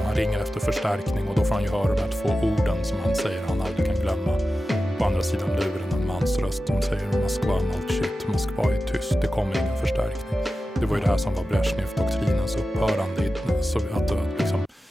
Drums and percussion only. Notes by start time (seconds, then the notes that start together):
0.15 kick, closed hi-hat
0.46 closed hi-hat
0.76 finger snap, snare, closed hi-hat
1.06 kick, closed hi-hat
1.36 kick, closed hi-hat
1.53 closed hi-hat
1.67 closed hi-hat
1.84 kick
1.97 snare, closed hi-hat
2.28 closed hi-hat
2.58 kick, closed hi-hat
2.88 closed hi-hat
3.18 finger snap, snare, closed hi-hat
3.49 kick, closed hi-hat
3.66 snare
3.79 kick, closed hi-hat
3.96 closed hi-hat
4.09 closed hi-hat
4.26 kick
4.39 closed hi-hat
4.69 finger snap, snare, closed hi-hat
5.00 kick, closed hi-hat
5.30 closed hi-hat
5.61 finger snap, snare, closed hi-hat
5.91 kick, closed hi-hat
6.21 kick, closed hi-hat
6.38 closed hi-hat
6.52 closed hi-hat
6.69 kick
6.82 snare, closed hi-hat
6.99 closed hi-hat
7.12 closed hi-hat
7.43 kick, closed hi-hat
7.60 closed hi-hat
7.73 closed hi-hat
7.90 cross-stick
8.03 finger snap, snare, closed hi-hat
8.20 closed hi-hat
8.33 kick, closed hi-hat
8.64 kick, closed hi-hat
8.81 closed hi-hat
8.94 closed hi-hat
9.11 kick, high bongo
9.24 closed hi-hat, high bongo
9.54 finger snap, snare, closed hi-hat
9.85 kick, closed hi-hat
10.15 closed hi-hat, high bongo
10.45 finger snap, snare, closed hi-hat
10.76 kick, closed hi-hat, high bongo, low bongo
11.06 kick, closed hi-hat
11.23 closed hi-hat
11.37 closed hi-hat
11.53 kick, high bongo
11.66 snare, closed hi-hat, high bongo
11.97 closed hi-hat
12.27 kick, closed hi-hat
12.57 closed hi-hat, high bongo
12.88 finger snap, snare, closed hi-hat
13.18 kick, closed hi-hat, high bongo, low bongo
13.35 snare
13.48 kick, closed hi-hat
13.65 closed hi-hat
13.79 closed hi-hat
13.96 kick, high bongo
14.09 closed hi-hat, high bongo
14.39 finger snap, snare, closed hi-hat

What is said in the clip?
Och han ringer efter förstärkning och då får han ju höra de här två orden som han säger han aldrig kan glömma på andra sidan luren en mans röst som säger Moskva malchit, Moskva är tyst, det kommer ingen förstärkning. Det var ju det här som var Brezhnev-doktrinens upphörande. I, att, eh, liksom,